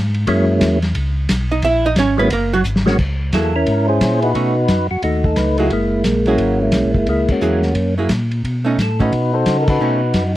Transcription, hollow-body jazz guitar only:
1.52 D#4 D#5
1.65 E4 E5
1.86 D#4 D#5
1.99 C#4 C#5
2.19 B3 B4
2.33 A#3 A#4
2.54 F#3 F#4
3.33 F#3 A#3 E4 G#4
4.35 A3 C#4 D#4
5.58 F#3 A#3 E4 G#4
6.27 F#3 A#3 E4 G#4
7.41 F#3 A#3 E4 G#4
7.98 F#3 A#3 E4 G#4
8.65 A3 C#4 D#4
9.00 A3 C#4 D#4
9.81 A3 C#4 D#4

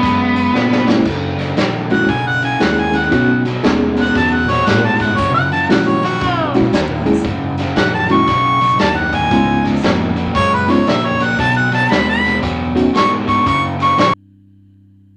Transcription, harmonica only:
1.92 F#5
2.10 G#5
2.27 F#5
2.45 G#5
2.63 F#5
2.80 G#5
2.96 F#5
4.01 F#5
4.17 A5
4.34 F#5
4.50 C#5
4.67 F#5
4.85 A5
5.01 F#5
5.18 C#5
5.34 F#5
5.53 A5
5.70 F#5
5.88 C#5
6.05 F#4
7.77 F#5
7.94 A5
8.11 C#6
8.80 A5
8.97 F#5
9.15 G#5
10.36 C#5
10.54 B4
10.71 C#5
10.89 E5
11.06 C#5
11.23 F#5
11.40 A5
11.57 F#5
11.75 A5
11.91 B5
12.10 B5
12.96 C#6
13.29 C#6
13.47 C#6
13.82 C#6
13.99 C#6

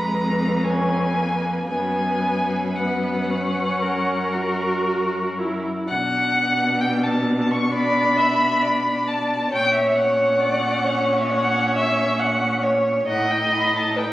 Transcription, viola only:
Already playing: G#3
0.64 C#4
1.14 A#3
1.67 B3
2.75 B3
3.30 C#4
4.34 F#4
5.39 E4
5.89 D4
9.53 C#4
13.08 D#4

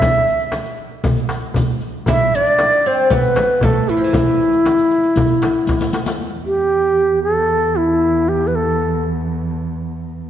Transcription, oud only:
Already playing: E4
2.08 E4
2.35 D4
2.86 C4
3.10 B3
3.63 A3
3.89 E3
3.97 F3
4.04 E3

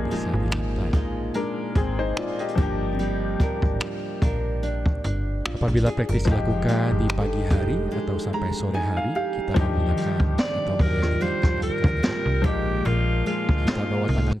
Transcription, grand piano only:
Already playing: F3 A#3 D#4 G#4
1.35 D4 A#4
1.76 C4 G#4
1.99 D#4 C5
2.18 F4 D5
2.40 G4 D#5
2.55 F3 A#3
2.60 D4 G4
6.25 F3 G#3
6.29 D#4 G4
8.34 A#5
8.75 G#5
8.97 F5
9.16 F5
9.54 F3 D4
9.58 D#4 G4
12.42 F3 A#3
12.46 G#3 D#4

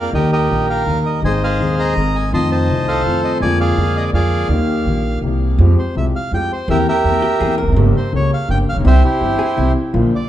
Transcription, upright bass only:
Already playing: F2
0.13 D#2
0.50 A#1
0.86 D#2
1.22 G#1
1.59 D#2
1.96 G#1
2.32 F2
2.69 C2
3.05 F2
3.41 F2
3.77 F2
4.13 F2
4.49 D#2
4.85 A#1
5.22 C2
5.58 F2
5.95 C2
6.32 F2
6.68 E2
7.04 E2
7.40 E2
7.62 E1
7.67 F1
7.72 F#1
7.76 G1
8.13 C#2
8.48 G1
8.71 A1
8.76 A#1
8.80 B1
8.85 C2
9.21 G1
9.58 C2
9.94 A#1

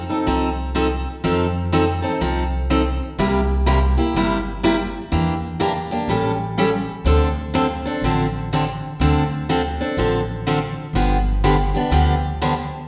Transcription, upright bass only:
0.27 C2
1.24 F2
2.21 C2
3.19 C2
4.14 G1
5.12 E2
6.08 A1
7.05 D2
8.02 A1
9.00 D2
9.97 A1
10.93 G1
11.91 D2

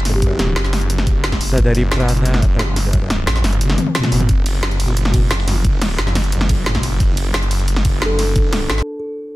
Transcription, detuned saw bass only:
0.05 F#1
0.56 F#1
1.41 F#1
1.58 F#1
1.92 F#1
2.76 F#1
3.27 A1
3.44 F#1
4.12 F#1
4.29 F#1
4.63 F#1
5.48 F#1
5.98 F#1
6.83 F#1
7.00 F#1
7.34 F#1
8.19 F#1
8.70 G#1

